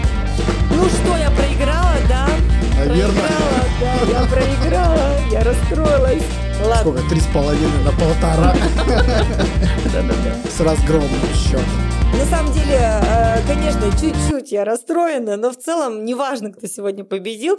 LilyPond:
<<
  \new Staff \with { instrumentName = "Analog synth pad" } { \time 4/4 \key g \minor \tempo 4 = 134 r1 | r1 | r1 | r1 |
r1 | r1 | <g d' f' bes'>1~ | <g d' f' bes'>1 | }
  \new Staff \with { instrumentName = "Distorted electric guitar" } { \clef bass \time 4/4 \key g \minor g16 g16 g'4 f16 g16 g8 g'16 f16 bes16 r16 c'16 r16 | g8 bes16 r16 g16 r16 g16 r16 g16 r16 g16 r16 bes16 r16 g16 g16 | g16 g16 g'4 f16 g16 g8 g'16 f16 bes16 r16 c'16 r16 | g8 bes16 r16 g16 r16 g16 r16 g4 r8 f16 bes16 |
g16 g16 g'4 f16 g16 g8 g'16 f16 bes16 r16 c'16 r16 | g8 bes16 r16 g16 r16 g16 r16 g4 r8 f16 bes16 | g16 g16 g'4 f16 g16 g8 g'16 f16 bes16 r16 c'16 r16 | g8 bes16 r16 g16 r16 g16 r16 g4 r8 f16 bes16 | }
  \new Staff \with { instrumentName = "Detuned saw bass" } { \clef bass \time 4/4 \key g \minor g,,2 bes,,2~ | bes,,2. r8 f,,16 c,16 | g,,2 bes,,2~ | bes,,2. r8 d,8 |
g,,2 bes,,2~ | bes,,2. r8 f,,16 c,16 | g,,2 bes,,2~ | bes,,2. r8 d,8 | }
  \new DrumStaff \with { instrumentName = "Drums" } \drummode { \time 4/4 <hh bd>16 hh16 hho16 <hh sn>16 <hc hh sn>16 <hh bd>16 <hh sn>16 <hh sn>16 <hh sn>16 <hh sn>16 hh16 <hh bd>16 <hc hh sn>16 <hh sn>16 hh16 hh16 | <hh bd>16 <hh sn>16 <hh bd>16 hh16 <hc hh sn>16 <hh bd>16 <hh bd>16 <hh sn>16 <hh bd>16 hh16 hho16 <hh sn>16 <hc hh sn>16 <hh sn>16 <hh sn>16 <hh sn>16 | <cymc hh bd>16 hh16 hho16 <hh sn>16 <hh sn>16 <hh bd>16 <hh bd>16 <hh sn>16 hh16 hh16 hh16 <hh bd>16 <hh sn>16 <hh sn>16 hh16 hh16 | <hh bd>16 <hh sn>16 <hh bd>16 hh16 <hh sn>16 <hh bd>16 <hh bd>16 <hh sn>16 hh16 hh16 hh16 hh16 <hh bd>16 hh16 hh16 hh16 |
<hh bd>16 hh16 hho16 <hh sn>16 <hh sn>16 <hh bd>16 <hh bd>16 <hh sn>16 hh16 hh16 hh16 <hh bd>16 <hh sn>16 <hh sn>16 hh16 hh16 | <hh bd>16 <hh sn>16 <hh bd>16 hh16 <hh sn>16 <hh bd>16 <hh bd>16 <hh sn>16 hh16 hh16 <hh sn>16 hh16 <hh hho>16 <hh sn>16 hh16 hh16 | <hh bd>16 hh16 hho16 <hh sn>16 <hh sn>16 <hh bd>16 <hh bd>16 <hh sn>16 hh16 hh16 hh16 <hh bd>16 <hh sn>16 <hh sn>16 hh16 hh16 | <hh bd>16 <hh sn>16 <hh bd>16 hh16 <hh sn>16 <hh bd>16 <hh bd>16 <hh sn>16 hh16 hh16 hh16 hh16 <hh bd>16 hh16 hh16 hh16 | }
>>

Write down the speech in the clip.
согласна. Ну что, я проиграла, да? Наверное. Проиграла, да, я проиграла, я расстроилась. Ладно. Сколько? Три с половиной на полтора. Да-да-да. С разгромным счетом. На самом деле, э, конечно, чуть-чуть я расстроена, но в целом неважно, кто сегодня победил,